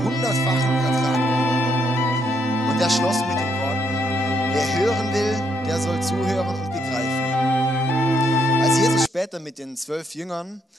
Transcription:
0.09 C3 C4 E4 E5
0.61 G5
1.14 B2 A5
1.97 B5
2.24 A2 C4 E4 A5
2.81 F4
3.36 G2 C4 G4 E5
5.63 G2 B3 G4
6.71 F5
6.78 C3 C4 G4 E5
7.33 G5
7.89 E4 A4 A5
8.47 E4
9.01 G5

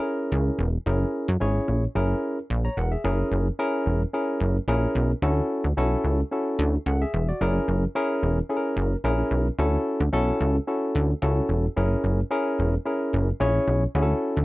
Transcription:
Already playing: C#4 E4 G#4
0.00 A#4
0.32 C#2
0.59 E1
0.86 F#1 C#4 E4 G#4 A#4
1.28 F#2
1.40 G#1 C#4 E4 G#4 C#5
1.68 A#1
1.95 F#1 C#4 E4 G#4 A#4
2.50 A#1
2.65 C#5 A#5
2.77 E1 A#4 F#5
2.92 G#4 E5
3.04 F#1 C#4 E4 G#4 A#4
3.32 F#1
3.59 C#4 E4 G#4 A#4
3.86 E1
4.13 C#4 E4 G#4 A#4
4.40 F#1
4.68 A#1 C#4 E4 G#4 A#4
4.95 B1
5.22 D2 C#4 E4 F#4 A4
5.64 D2
5.77 B1 C#4 E4 F#4 A4
6.04 C#2
6.32 C#4 E4 F#4 A4
6.59 D2
6.86 C#2 A4 F#5
7.02 G#4 E5
7.14 E1
7.29 F#4 D5
7.41 F#1 C#4 E4 G#4 A#4
7.68 F#1
7.95 C#4 E4 G#4 A#4
8.23 E1
8.49 C#4 E4 G#4 A4
8.57 A#4
8.77 F#1
9.04 A#1 C#4 E4 G#4 A#4
9.31 B1
9.58 D2 C#4 E4 F#4 A4
10.00 D2
10.13 B1 C#4 E4 F#4 A4
10.41 C#2
10.67 C#4 E4 F#4 A4
10.95 D2
11.22 C#2 C#4 E4 F#4 A4
11.49 E1
11.76 F#1 C#4 E4 G#4 A#4
12.04 F#1
12.30 C#4 E4 G#4 A#4
12.59 E1
12.86 C#4 E4 G#4 A#4
13.13 F#1
13.40 A#1 C#4 E4 G#4 C#5
13.68 B1
13.95 D2 C#4 E4 F#4 G#4
14.03 A4
14.37 D2

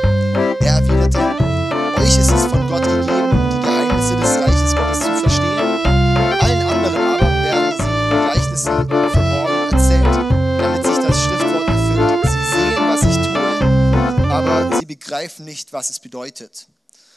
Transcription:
Already playing: C5
0.03 G2, darbuka tek
0.20 darbuka tek
0.33 G3 C4 E4 G4, darbuka tek
0.48 darbuka tek
0.61 C2, darbuka dum
0.89 G3 C4 E4 G4, darbuka tek
1.02 darbuka tek
1.14 G3 C4 D4 E4 G4 D5, darbuka tek
1.20 E4 E5
1.25 D5, darbuka tek
1.29 D4
1.38 F2 E4 E5, darbuka dum
1.57 darbuka tek
1.71 A3 C4 D4 F4 A4 D5, darbuka tek
1.97 C2 C4 C5, darbuka tek
2.28 A3 B3 C4 F4 A4 B4, darbuka tek
2.54 F2 C4 C5, darbuka dum
2.62 B3 B4
2.70 C4 C5
2.83 A3 C4 F4 A4, darbuka tek
3.07 A3 C4 F4 A4 C5, darbuka tek
3.31 D2 B3 B4, darbuka dum
3.48 darbuka tek
3.64 A3 B3 D4 F4 A4 B4, darbuka tek
3.90 A1, darbuka tek
4.21 A3 D4 F4 A4 C5, darbuka tek
4.26 C4
4.47 D2 D4 D5, darbuka dum
4.76 A3 D4 F4 A4, darbuka tek
5.01 A3 D4 E4 F4 A4 E5, darbuka tek
5.26 F2 D5, darbuka dum
5.30 D4
5.57 A3 C4 E4 F4 A4 E5, darbuka tek
5.85 C2 F5, darbuka tek
5.89 F4
6.16 A3 C4 F4 A4, darbuka tek
6.31 G4 G5
6.40 F2 F4 F5, darbuka dum
6.69 A3 C4 E4 F4 E5, darbuka tek
6.73 A4
6.95 A3 C4 F4 A4 F5, darbuka tek
7.18 D2 G4 G5, darbuka dum
7.38 darbuka tek
7.51 A3 D4 F4 A4 F5, darbuka tek
7.71 E4 E5
7.79 A1 D4 D5, darbuka tek
7.96 darbuka tek
8.10 A3 D4 F4 A4, darbuka tek
8.35 D2, darbuka dum
8.52 darbuka tek
8.64 A3 D4 F4 A4, darbuka tek
8.78 darbuka dum
8.89 A3 D4 F4 A4 D5, darbuka tek
9.04 darbuka tek
9.14 F2 E4 E5, darbuka dum
9.32 darbuka tek
9.46 A3 C4 D4 F4 A4 D5
9.72 C2 C4 C5, darbuka tek
10.03 A3 B3 C4 F4 A4 B4, darbuka tek
10.30 F2 C4 C5, darbuka dum
10.59 A3 C4 F4 A4, darbuka tek
10.83 A3 C4 F4 A4 C5, darbuka tek
10.89 D4 D5
10.96 C4 C5
11.08 D2 D4 D5, darbuka dum
11.39 A3 D4 E4 F4 A4 E5, darbuka tek
11.68 A1, darbuka tek
11.96 A3 D4 F4 A4 F5
12.22 D2 A4, darbuka dum
12.26 A5
12.52 A3 D4 F4 A4, darbuka tek
12.76 A3 D4 F4 A4 D5, darbuka tek
13.02 F2 E4 E5, darbuka dum
13.33 A3 C4 D4 F4 A4 D5, darbuka tek
13.61 C2 C4 C5, darbuka tek
13.92 A3 B3 C4 F4 A4 B4, darbuka tek
14.18 F2 C4 C5, darbuka dum
14.24 D4 D5
14.31 C4 C5
14.46 A3 C4 F4 A4, darbuka tek
14.69 A3 B3 C4 F4 A4 B4, darbuka tek

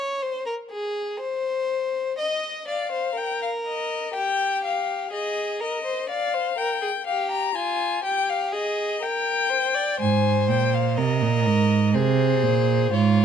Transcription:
Already playing: C#5
0.22 C5
0.46 A#4
0.71 G#4
1.20 C5
2.18 D#5
2.67 D5 F5
2.92 C5
3.16 A#4 G5
3.42 F5
3.67 D#5
4.14 G4 G5
4.64 F5
5.11 G#4 D#5
5.61 A#4 D#5
5.85 C5
6.09 D5 F5
6.34 C5
6.58 A#4 G5
6.82 G#4
7.06 G4 F5
7.31 A#5
7.55 F4 G#5
8.04 G4 G5
8.30 F5
8.52 G#4 D#5
9.02 A#4 G5
9.50 C5
9.75 D5
10.00 G#2 C5 G#5
10.49 A#2 G5
10.74 F5
10.97 C3 A#4 D#5
11.21 A#2
11.46 G#2
11.94 C3 G#4 C5
12.43 A#2
12.92 G#2 F4 C#5

